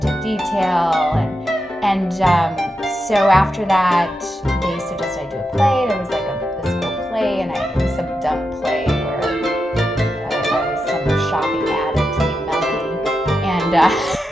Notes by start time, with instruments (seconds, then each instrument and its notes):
0.02 double bass D2, ukulele C4 F#4 A4 D5
0.07 resonator guitar played with a steel bar F#5
0.37 ukulele C4 F#4 D5, resonator guitar played with a steel bar A5
0.59 ukulele C4 F#4 A4 D5, resonator guitar played with a steel bar F#5
0.92 ukulele C4 F#4 D5, resonator guitar played with a steel bar E5
1.13 double bass A1, ukulele C4 F#4 A4 D5
1.46 ukulele C4 F#4 D5, resonator guitar played with a steel bar D5
1.69 ukulele C4 F#4 A4 D5
2.01 ukulele C4 F#4 D5
2.23 double bass G1, ukulele D4 G4 A#4 D5, resonator guitar played with a steel bar F5
2.56 ukulele D4 G4 D5, resonator guitar played with a steel bar G5
2.78 ukulele D4 G4 A#4 D5
2.83 resonator guitar played with a steel bar F5
3.10 ukulele D4 G4 D5
3.15 resonator guitar played with a steel bar E5
3.32 double bass D2, ukulele D4 G4 A#4 D5
3.65 ukulele D4 G4 D5
3.70 resonator guitar played with a steel bar D5
3.90 ukulele D4 G4 A#4 D5, resonator guitar played with a steel bar C5
4.21 ukulele D4 G4 D5
4.44 double bass C2, ukulele E4 G4 A#4 C5
4.48 resonator guitar played with a steel bar C5
4.62 resonator guitar played with a steel bar D5
4.76 ukulele E4 G4 C5
4.98 ukulele E4 G4 A#4 C5
5.02 resonator guitar played with a steel bar E5
5.31 ukulele E4 G4 C5
5.53 double bass G2, ukulele E4 G4 A#4 C5
5.58 resonator guitar played with a steel bar D5
5.86 ukulele E4 G4 C5
5.90 resonator guitar played with a steel bar C5
6.09 ukulele E4 G4 A#4 C5, resonator guitar played with a steel bar D5
6.40 ukulele E4 G4 C5
6.63 double bass F2, ukulele C4 F4 A4 C5, resonator guitar played with a steel bar C5
6.82 resonator guitar played with a steel bar D5
6.97 ukulele C4 F4 C5
7.20 ukulele C4 F4 A4 C5
7.52 ukulele C4 F4 C5, resonator guitar played with a steel bar E5
7.74 double bass C2, ukulele C4 F4 A4 C5
7.79 resonator guitar played with a steel bar F5
8.07 ukulele C4 F4 C5
8.30 ukulele C4 F4 A4 C5
8.62 ukulele C4 F4 C5, resonator guitar played with a steel bar C5
8.67 vibraphone G4, resonator guitar played with a steel bar E5
8.86 double bass D2, ukulele D4 F4 A4 C5, vibraphone F4, resonator guitar played with a steel bar A4 D5
9.18 ukulele D4 F4 C5, vibraphone E4, resonator guitar played with a steel bar A4
9.24 resonator guitar played with a steel bar C5
9.41 ukulele D4 F4 A4 C5, vibraphone F4, resonator guitar played with a steel bar A4
9.45 resonator guitar played with a steel bar C5
9.74 double bass A1, ukulele D4 F4 C5, vibraphone F4, resonator guitar played with a steel bar A#4
9.78 resonator guitar played with a steel bar D5
9.96 double bass A1, ukulele D4 F4 A4 C5, vibraphone A4, resonator guitar played with a steel bar C5 E5
10.29 ukulele D4 F4 C5, vibraphone F4, resonator guitar played with a steel bar A#4 D5
10.42 vibraphone A4, resonator guitar played with a steel bar D5 F5
10.51 ukulele D4 F4 A4 C5
10.83 ukulele D4 F4 C5, vibraphone G4, resonator guitar played with a steel bar C5
10.88 resonator guitar played with a steel bar E5
11.05 double bass G1, ukulele D4 G4 A4 B4, vibraphone G4, resonator guitar played with a steel bar B4
11.09 resonator guitar played with a steel bar D5
11.37 ukulele D4 G4 A4, vibraphone E4
11.42 resonator guitar played with a steel bar A4 C5
11.60 ukulele D4 G4 A4 B4, vibraphone G4
11.66 resonator guitar played with a steel bar A4 C5
11.92 double bass D2, ukulele D4 G4 A4
11.96 vibraphone F4, resonator guitar played with a steel bar B4 D5
12.16 double bass D2, ukulele D4 G4 A4 B4, vibraphone G4
12.20 resonator guitar played with a steel bar B4 E5
12.48 ukulele D4 G4 A4, vibraphone F4, resonator guitar played with a steel bar B4
12.53 resonator guitar played with a steel bar D5
12.61 vibraphone G4, resonator guitar played with a steel bar C5 E5
12.72 ukulele D4 G4 A4 B4
13.03 ukulele D4 G4 A4, vibraphone G4, resonator guitar played with a steel bar C5 E5
13.25 double bass G1, ukulele D4 G4 A4 A#4, resonator guitar played with a steel bar A#4 D5
13.30 vibraphone G4
13.60 ukulele D4 G4 A4, vibraphone E4, resonator guitar played with a steel bar A4 C5
13.82 ukulele D4 G4 A4 A#4, vibraphone G4, resonator guitar played with a steel bar A4 C5